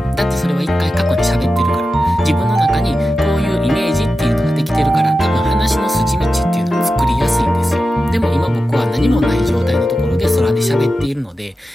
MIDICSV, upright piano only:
0, 0, Header, 1, 2, 480
1, 0, Start_track
1, 0, Key_signature, -2, "major"
1, 0, Tempo, 502934
1, 1130, Time_signature, 4, 2, 24, 8
1, 10570, End_track
2, 0, Start_track
2, 0, Title_t, "Upright piano"
2, 0, Program_c, 0, 0
2, 167, Note_on_c, 0, 60, 80
2, 167, Note_on_c, 0, 65, 76
2, 172, Note_on_c, 0, 69, 78
2, 177, Note_on_c, 0, 75, 92
2, 543, Note_off_c, 0, 60, 0
2, 543, Note_off_c, 0, 65, 0
2, 545, Note_off_c, 0, 69, 0
2, 547, Note_off_c, 0, 75, 0
2, 641, Note_on_c, 0, 60, 88
2, 647, Note_on_c, 0, 65, 68
2, 649, Note_on_c, 0, 69, 76
2, 655, Note_on_c, 0, 75, 89
2, 1019, Note_off_c, 0, 60, 0
2, 1022, Note_off_c, 0, 65, 0
2, 1023, Note_off_c, 0, 69, 0
2, 1026, Note_off_c, 0, 75, 0
2, 1123, Note_on_c, 0, 58, 84
2, 1124, Note_on_c, 0, 65, 77
2, 1128, Note_on_c, 0, 69, 85
2, 1132, Note_on_c, 0, 74, 96
2, 1313, Note_off_c, 0, 58, 0
2, 1313, Note_off_c, 0, 65, 0
2, 1316, Note_off_c, 0, 69, 0
2, 1318, Note_off_c, 0, 74, 0
2, 1360, Note_on_c, 0, 58, 58
2, 1365, Note_on_c, 0, 65, 60
2, 1368, Note_on_c, 0, 69, 54
2, 1374, Note_on_c, 0, 74, 67
2, 1551, Note_off_c, 0, 58, 0
2, 1554, Note_off_c, 0, 65, 0
2, 1555, Note_off_c, 0, 69, 0
2, 1558, Note_off_c, 0, 74, 0
2, 1599, Note_on_c, 0, 58, 78
2, 1604, Note_on_c, 0, 65, 66
2, 1609, Note_on_c, 0, 69, 69
2, 1611, Note_on_c, 0, 74, 74
2, 1977, Note_off_c, 0, 58, 0
2, 1980, Note_off_c, 0, 65, 0
2, 1982, Note_off_c, 0, 69, 0
2, 1983, Note_off_c, 0, 74, 0
2, 2082, Note_on_c, 0, 58, 69
2, 2085, Note_on_c, 0, 65, 63
2, 2087, Note_on_c, 0, 69, 65
2, 2093, Note_on_c, 0, 74, 77
2, 2458, Note_off_c, 0, 58, 0
2, 2459, Note_off_c, 0, 65, 0
2, 2460, Note_off_c, 0, 69, 0
2, 2463, Note_off_c, 0, 74, 0
2, 2558, Note_on_c, 0, 58, 74
2, 2563, Note_on_c, 0, 65, 63
2, 2565, Note_on_c, 0, 69, 57
2, 2568, Note_on_c, 0, 74, 71
2, 2936, Note_off_c, 0, 58, 0
2, 2938, Note_off_c, 0, 65, 0
2, 2939, Note_off_c, 0, 69, 0
2, 2941, Note_off_c, 0, 74, 0
2, 3035, Note_on_c, 0, 58, 85
2, 3035, Note_on_c, 0, 63, 82
2, 3042, Note_on_c, 0, 67, 83
2, 3044, Note_on_c, 0, 74, 104
2, 3227, Note_off_c, 0, 58, 0
2, 3227, Note_off_c, 0, 63, 0
2, 3231, Note_off_c, 0, 67, 0
2, 3231, Note_off_c, 0, 74, 0
2, 3273, Note_on_c, 0, 58, 68
2, 3282, Note_on_c, 0, 63, 64
2, 3282, Note_on_c, 0, 67, 55
2, 3284, Note_on_c, 0, 74, 66
2, 3466, Note_off_c, 0, 58, 0
2, 3470, Note_off_c, 0, 63, 0
2, 3470, Note_off_c, 0, 67, 0
2, 3471, Note_off_c, 0, 74, 0
2, 3519, Note_on_c, 0, 58, 89
2, 3522, Note_on_c, 0, 63, 79
2, 3526, Note_on_c, 0, 67, 71
2, 3529, Note_on_c, 0, 74, 103
2, 3895, Note_off_c, 0, 58, 0
2, 3897, Note_off_c, 0, 63, 0
2, 3899, Note_off_c, 0, 67, 0
2, 3900, Note_off_c, 0, 74, 0
2, 3996, Note_on_c, 0, 58, 81
2, 4004, Note_on_c, 0, 63, 73
2, 4004, Note_on_c, 0, 67, 75
2, 4011, Note_on_c, 0, 74, 96
2, 4374, Note_off_c, 0, 58, 0
2, 4378, Note_off_c, 0, 63, 0
2, 4378, Note_off_c, 0, 67, 0
2, 4381, Note_off_c, 0, 74, 0
2, 4472, Note_on_c, 0, 58, 64
2, 4477, Note_on_c, 0, 63, 69
2, 4477, Note_on_c, 0, 67, 56
2, 4482, Note_on_c, 0, 74, 76
2, 4852, Note_off_c, 0, 58, 0
2, 4854, Note_off_c, 0, 63, 0
2, 4854, Note_off_c, 0, 67, 0
2, 4857, Note_off_c, 0, 74, 0
2, 4955, Note_on_c, 0, 57, 94
2, 4961, Note_on_c, 0, 63, 83
2, 4963, Note_on_c, 0, 65, 84
2, 4965, Note_on_c, 0, 72, 113
2, 5146, Note_off_c, 0, 57, 0
2, 5149, Note_off_c, 0, 63, 0
2, 5150, Note_off_c, 0, 65, 0
2, 5151, Note_off_c, 0, 72, 0
2, 5195, Note_on_c, 0, 57, 62
2, 5197, Note_on_c, 0, 63, 66
2, 5201, Note_on_c, 0, 65, 55
2, 5205, Note_on_c, 0, 72, 71
2, 5386, Note_off_c, 0, 57, 0
2, 5387, Note_off_c, 0, 63, 0
2, 5389, Note_off_c, 0, 65, 0
2, 5391, Note_off_c, 0, 72, 0
2, 5437, Note_on_c, 0, 57, 73
2, 5442, Note_on_c, 0, 63, 67
2, 5445, Note_on_c, 0, 65, 68
2, 5449, Note_on_c, 0, 70, 69
2, 5504, Note_off_c, 0, 70, 0
2, 5505, Note_on_c, 0, 72, 82
2, 5814, Note_off_c, 0, 57, 0
2, 5816, Note_off_c, 0, 63, 0
2, 5818, Note_off_c, 0, 65, 0
2, 5848, Note_off_c, 0, 72, 0
2, 5918, Note_on_c, 0, 57, 70
2, 5918, Note_on_c, 0, 63, 65
2, 5922, Note_on_c, 0, 65, 60
2, 5926, Note_on_c, 0, 70, 64
2, 5983, Note_off_c, 0, 70, 0
2, 5984, Note_on_c, 0, 72, 72
2, 6295, Note_off_c, 0, 57, 0
2, 6295, Note_off_c, 0, 63, 0
2, 6297, Note_off_c, 0, 65, 0
2, 6328, Note_off_c, 0, 72, 0
2, 6397, Note_on_c, 0, 56, 56
2, 6400, Note_on_c, 0, 63, 61
2, 6402, Note_on_c, 0, 65, 66
2, 6408, Note_on_c, 0, 72, 82
2, 6453, Note_on_c, 0, 57, 69
2, 6458, Note_off_c, 0, 56, 0
2, 6776, Note_off_c, 0, 63, 0
2, 6777, Note_off_c, 0, 65, 0
2, 6780, Note_off_c, 0, 72, 0
2, 6803, Note_off_c, 0, 57, 0
2, 6873, Note_on_c, 0, 57, 86
2, 6880, Note_on_c, 0, 62, 91
2, 6883, Note_on_c, 0, 65, 87
2, 6883, Note_on_c, 0, 70, 102
2, 7066, Note_off_c, 0, 57, 0
2, 7069, Note_off_c, 0, 62, 0
2, 7071, Note_off_c, 0, 65, 0
2, 7071, Note_off_c, 0, 70, 0
2, 7117, Note_on_c, 0, 57, 58
2, 7121, Note_on_c, 0, 62, 66
2, 7126, Note_on_c, 0, 65, 63
2, 7130, Note_on_c, 0, 70, 71
2, 7308, Note_off_c, 0, 57, 0
2, 7310, Note_off_c, 0, 62, 0
2, 7312, Note_off_c, 0, 65, 0
2, 7314, Note_off_c, 0, 70, 0
2, 7359, Note_on_c, 0, 58, 94
2, 7364, Note_on_c, 0, 62, 84
2, 7369, Note_on_c, 0, 65, 76
2, 7373, Note_on_c, 0, 70, 90
2, 7736, Note_off_c, 0, 58, 0
2, 7739, Note_off_c, 0, 62, 0
2, 7741, Note_off_c, 0, 65, 0
2, 7743, Note_off_c, 0, 70, 0
2, 7845, Note_on_c, 0, 69, 80
2, 7849, Note_on_c, 0, 62, 82
2, 7852, Note_on_c, 0, 65, 68
2, 7857, Note_on_c, 0, 70, 89
2, 8219, Note_off_c, 0, 69, 0
2, 8221, Note_off_c, 0, 62, 0
2, 8223, Note_off_c, 0, 65, 0
2, 8225, Note_off_c, 0, 70, 0
2, 8326, Note_on_c, 0, 69, 88
2, 8327, Note_on_c, 0, 62, 71
2, 8332, Note_on_c, 0, 65, 71
2, 8333, Note_on_c, 0, 70, 81
2, 8700, Note_off_c, 0, 69, 0
2, 8701, Note_off_c, 0, 62, 0
2, 8703, Note_off_c, 0, 65, 0
2, 8704, Note_off_c, 0, 70, 0
2, 8798, Note_on_c, 0, 57, 90
2, 8803, Note_on_c, 0, 62, 83
2, 8808, Note_on_c, 0, 65, 89
2, 8812, Note_on_c, 0, 70, 92
2, 8989, Note_off_c, 0, 57, 0
2, 8992, Note_off_c, 0, 62, 0
2, 8994, Note_off_c, 0, 65, 0
2, 8996, Note_off_c, 0, 70, 0
2, 9039, Note_on_c, 0, 57, 66
2, 9044, Note_on_c, 0, 62, 56
2, 9050, Note_on_c, 0, 65, 58
2, 9052, Note_on_c, 0, 70, 70
2, 9230, Note_off_c, 0, 57, 0
2, 9233, Note_off_c, 0, 62, 0
2, 9235, Note_off_c, 0, 65, 0
2, 9236, Note_off_c, 0, 70, 0
2, 9282, Note_on_c, 0, 69, 73
2, 9289, Note_on_c, 0, 62, 67
2, 9290, Note_on_c, 0, 65, 65
2, 9294, Note_on_c, 0, 70, 86
2, 9659, Note_off_c, 0, 69, 0
2, 9662, Note_off_c, 0, 62, 0
2, 9663, Note_off_c, 0, 65, 0
2, 9665, Note_off_c, 0, 70, 0
2, 9765, Note_on_c, 0, 69, 68
2, 9768, Note_on_c, 0, 62, 66
2, 9773, Note_on_c, 0, 65, 61
2, 9775, Note_on_c, 0, 58, 72
2, 10141, Note_off_c, 0, 69, 0
2, 10142, Note_off_c, 0, 62, 0
2, 10145, Note_off_c, 0, 65, 0
2, 10146, Note_off_c, 0, 58, 0
2, 10238, Note_on_c, 0, 69, 70
2, 10242, Note_on_c, 0, 62, 64
2, 10245, Note_on_c, 0, 65, 57
2, 10246, Note_on_c, 0, 70, 77
2, 10570, Note_off_c, 0, 62, 0
2, 10570, Note_off_c, 0, 65, 0
2, 10570, Note_off_c, 0, 69, 0
2, 10570, Note_off_c, 0, 70, 0
2, 10570, End_track
0, 0, End_of_file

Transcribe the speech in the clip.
だってそれは一回過去に喋ってるから。自分の中にこういうイメージっていうのができてるから、多分話の筋道っていうのは作りやすいんですよ。でも今僕は何もない状態のところで空で喋っているので、